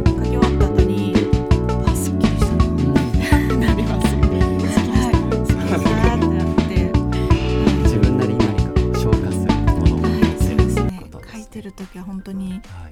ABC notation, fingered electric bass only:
X:1
M:5/4
L:1/16
Q:1/4=165
K:Bdor
V:1 name="Fingered electric bass" clef=bass
B,,, B,,,3 C,,3 G,,4- G,, G,, z B,,, z B,,,4 | B,,, F,,3 G,,,3 E,,4- E,, E,, z F,, z B,,,4 | B,,, A,,,3 C,,3 F,,4- F,, F,, z A,,, z B,,,4 | B,,, F,,3 A,,,3 E,,4- E,, E,, z F,, z B,,,4 |
B,,, B,,,3 C,,3 G,,4- G,, G,, z B,,, z B,,,4 | B,,, F,,3 G,,,3 E,,4- E,, E,, z F,, z B,,,4 |]